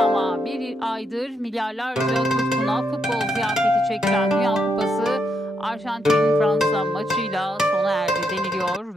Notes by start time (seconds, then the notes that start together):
Already playing: C4 D4 F4 G4 A4 C5 F5 G5
1.96 C3
2.00 C5
2.08 C5
2.16 C5
2.25 C5
2.31 C5
2.39 C5
2.52 D5
3.04 G5
3.12 G5
3.21 G5
3.29 G5
3.35 G5
3.43 G5
3.49 G5
3.56 F5
4.03 G3
4.07 G5
4.31 D4
4.56 G4
4.81 A4
5.06 D5
6.05 D3
6.10 D5
6.61 C5
7.10 C5
7.60 D5
8.08 C5
8.15 C5
8.23 C5
8.29 C5
8.37 C5
8.44 C5
8.52 C5
8.60 C5
8.67 C5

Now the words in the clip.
ama bir aydır milyarlarca tutkuna futbol ziyafeti çektiren Dünya Kupası Arjantin Fransa maçıyla sona erdi deniliyor